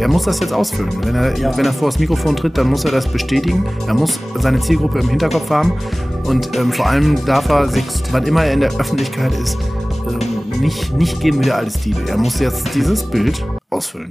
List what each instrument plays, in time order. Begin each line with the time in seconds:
Already playing: tonewheel organ A2 A3 G4 B4 C#5
0.11 kick, closed hi-hat
0.29 closed hi-hat
0.41 snare
0.71 upright bass G1, tonewheel organ A2 A3 G4 B4 C#5, closed hi-hat
0.91 closed hi-hat
1.01 upright bass E1, tonewheel organ E3 B3 F#4 G4 D5, kick, closed hi-hat
1.22 closed hi-hat
1.35 closed hi-hat
1.52 closed hi-hat
1.64 snare
1.83 closed hi-hat
1.95 kick, closed hi-hat
2.12 tonewheel organ E3 B3 F#4, kick, closed hi-hat
2.16 tonewheel organ G4 D5
2.26 closed hi-hat
2.44 muted upright bass stroke
2.54 upright bass G1, tonewheel organ E3 B3 F#4 G4 D5, kick, closed hi-hat
2.74 closed hi-hat
2.86 tonewheel organ E3 B3 F#4 G4 D5, snare
3.05 kick, closed hi-hat
3.15 tonewheel organ E3 B3 F#4 G4 D5, closed hi-hat
3.36 closed hi-hat
3.47 upright bass A1, tonewheel organ A2 A3 G4 B4 C#5, kick, closed hi-hat
3.67 closed hi-hat
3.80 closed hi-hat
3.97 closed hi-hat
4.08 tonewheel organ A2 A3 G4 B4 C#5, snare
4.28 closed hi-hat
4.40 kick, closed hi-hat
4.57 kick, closed hi-hat
4.71 upright bass A1, kick, closed hi-hat
5.01 kick, closed hi-hat
5.19 closed hi-hat
5.31 snare
5.50 closed hi-hat
5.60 upright bass G1, tonewheel organ A2 A3 G4 B4 C#5, closed hi-hat
5.80 closed hi-hat
5.90 upright bass E1, tonewheel organ E3 B3 F#4 G4 D5, kick, closed hi-hat
6.12 closed hi-hat
6.24 closed hi-hat
6.42 closed hi-hat
6.53 snare
6.72 closed hi-hat
6.85 kick, closed hi-hat
7.02 tonewheel organ E3 B3 F#4, kick, closed hi-hat
7.06 tonewheel organ G4 D5
7.16 closed hi-hat
7.33 muted upright bass stroke, snare
7.44 upright bass G1, tonewheel organ E3 B3 F#4 G4 D5, kick, closed hi-hat
7.64 closed hi-hat
7.76 tonewheel organ E3 B3 F#4 G4 D5, snare
7.95 kick, closed hi-hat
8.05 tonewheel organ E3 B3 F#4 G4 D5, closed hi-hat
8.25 closed hi-hat
8.37 upright bass A1, tonewheel organ A2 A3 G4 B4 C#5, kick, closed hi-hat
8.70 closed hi-hat
8.87 closed hi-hat
8.98 tonewheel organ A2 A3 G4 B4 C#5, snare
9.17 closed hi-hat
9.30 kick, closed hi-hat
9.47 kick, closed hi-hat
9.60 upright bass A1, kick, closed hi-hat
9.79 closed hi-hat
9.90 kick, closed hi-hat
10.09 closed hi-hat
10.21 snare
10.50 upright bass G1, tonewheel organ A2 A3 G4 B4 C#5, closed hi-hat
10.70 closed hi-hat
10.80 upright bass E1, tonewheel organ E3 B3 F#4 G4 D5, kick, closed hi-hat
11.02 closed hi-hat
11.14 closed hi-hat
11.32 closed hi-hat
11.43 snare
11.62 closed hi-hat
11.75 kick, closed hi-hat
11.92 tonewheel organ E3 B3 F#4, kick, closed hi-hat
11.96 tonewheel organ G4 D5
12.06 closed hi-hat
12.23 muted upright bass stroke, snare
12.34 upright bass G1, tonewheel organ E3 B3 F#4 G4 D5, kick, closed hi-hat
12.54 closed hi-hat
12.66 tonewheel organ E3 B3 F#4 G4 D5, snare
12.85 kick, closed hi-hat
12.95 tonewheel organ E3 B3 F#4 G4 D5, closed hi-hat
13.15 closed hi-hat
13.27 upright bass A1, tonewheel organ A2 A3 G4 B4 C#5, kick, closed hi-hat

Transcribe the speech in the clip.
Er muss das jetzt ausfüllen. Wenn er, Ja. wenn er vor das Mikrofon tritt, dann muss er das bestätigen. Er muss seine Zielgruppe im Hinterkopf haben und ähm, vor allem darf er sich, wann immer er in der Öffentlichkeit ist, ähm, nicht, nicht geben wie der alte Stevie. Er muss jetzt dieses Bild ausfüllen.